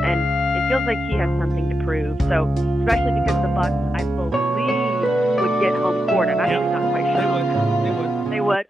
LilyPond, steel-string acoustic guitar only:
\new Staff \with { instrumentName = "Steel-string acoustic guitar" } { \clef bass \time 6/8 \key cis \phrygian \tempo 4. = 56 << { r2 eis'4 | r8 eis'8 b2 | r8 a8 d'8 a'8 d'4 | <eis b eis' gis'>8 b8 eis'2 | } \\ { cis4. eis4. | cis4. eis8 d8 cis8 | b,2~ b,8 fis8 | cis4. a,8 b,8 cis8 | } >> }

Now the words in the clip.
and it feels like he has something to prove. So, especially because the Bucks, I believe, would get home court. I'm actually Yep. not quite sure They on would. that. They would. They would.